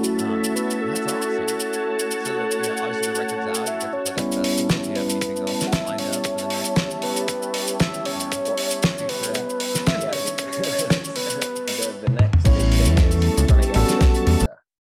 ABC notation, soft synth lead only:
X:1
M:4/4
L:1/16
Q:"Swing 16ths" 1/4=116
K:Amix
V:1 name="Soft synth lead"
F2 A2 B2 A8- A2- | A12 e2 c2- | c6 B4- B3/2 f/2 e2 c2- | c6 B6 e2 c2- |
c6 B6 e2 c2- | c6 B6 z4 | c4 A4 G2 F6 |]